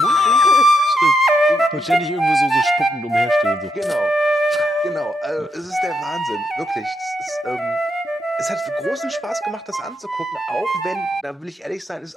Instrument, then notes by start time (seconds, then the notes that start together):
flute
0.04 D6
0.97 C6
1.28 D5
1.59 E5
1.90 F5
2.18 G5
2.50 A5
2.65 F5
2.80 G5
3.11 F5
3.28 D5
3.45 E5
3.77 D5
5.71 F#5
5.89 A5
6.03 A#5
6.35 A5
6.51 F#5
6.66 G5
6.82 F#5
6.98 F#5
7.28 D5
7.45 F#5
7.59 E5
7.89 F5
8.06 D5
8.21 E5
8.69 D5
8.83 C#5
8.99 E5
9.12 D5
9.28 E5
9.42 G#5
9.72 C6
10.04 B5
10.35 A5
10.50 G#5
10.64 C6
10.80 A5
10.95 G5